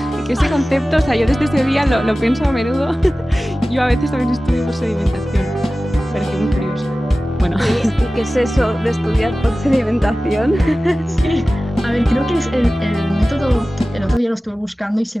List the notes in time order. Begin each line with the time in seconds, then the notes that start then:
Already playing: D2 D3 E4 G#4
0.12 E4 G#4, closed hi-hat
0.40 E2 E3 D4 F#4, kick, closed hi-hat
0.70 D4 F#4, closed hi-hat
0.98 E1 E2 D4 F#4, kick, closed hi-hat
1.27 G1 G2 B3 E4, kick, closed hi-hat
1.57 B3 E4, snare, closed hi-hat
1.86 D2 D3 B3 E4, kick, closed hi-hat
2.15 closed hi-hat
2.20 E4
2.44 E2 E3, kick, closed hi-hat
2.74 closed hi-hat
3.03 E1 E2, kick, closed hi-hat
3.32 G1 G2, kick, closed hi-hat
3.62 snare, closed hi-hat
3.90 D2 D3, kick, closed hi-hat
4.20 closed hi-hat
4.48 E2 E3 B4, kick, closed hi-hat
4.67 G4
4.77 closed hi-hat
4.82 B4
4.96 B4
5.06 E1 E2, kick, closed hi-hat
5.13 G4
5.26 B4
5.35 G1 G2 B4, kick, snare, closed hi-hat
5.55 G4
5.63 snare, closed hi-hat
5.71 B4
5.84 B4
5.93 D2 D3, kick, closed hi-hat
5.99 G4
6.14 B4
6.22 G4, snare, closed hi-hat
6.27 B4
6.52 D2 D3, kick, closed hi-hat
6.82 snare, closed hi-hat
7.10 E1 E2, kick, closed hi-hat
7.40 G1 G2, kick, snare, closed hi-hat
7.69 G4, snare, closed hi-hat
7.87 E4
7.98 D2 D3 G4, kick, closed hi-hat
8.14 G4
8.27 E4, closed hi-hat
8.45 G4
8.56 E2 E3 G4, kick, closed hi-hat
8.75 E4
8.86 G4, closed hi-hat
9.04 G4
9.14 E1 E2 E4, kick, closed hi-hat
9.32 G4
9.44 G1 G2 G#4, kick, closed hi-hat
9.73 snare, closed hi-hat
10.02 D2 D3, kick, closed hi-hat
10.31 closed hi-hat
10.60 E2 E3, kick, closed hi-hat
10.89 closed hi-hat
11.18 E1 E2, kick, closed hi-hat
11.47 G1 G2, kick, closed hi-hat
11.77 G4, snare, closed hi-hat
11.92 E4
12.05 D2 D3 G4, kick, closed hi-hat
12.20 G4
12.35 E4, closed hi-hat
12.53 G4
12.64 E2 E3 G4, kick, closed hi-hat
12.79 E4
12.94 G4, closed hi-hat
13.10 G4
13.22 E1 E2 E4, kick, closed hi-hat
13.39 G4
13.51 G1 G2, kick, closed hi-hat
13.55 G#4
13.80 snare, closed hi-hat
14.09 D2 D3, kick, snare, closed hi-hat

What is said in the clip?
que ese concepto, o sea, yo desde ese día lo, lo pienso a menudo, yo a veces también estudio por sedimentación, me pareció muy curioso. Bueno. ¿Y, qué es eso de estudiar por sedimentación? Sí, a ver, creo que es el, método, el otro día lo estuve buscando y se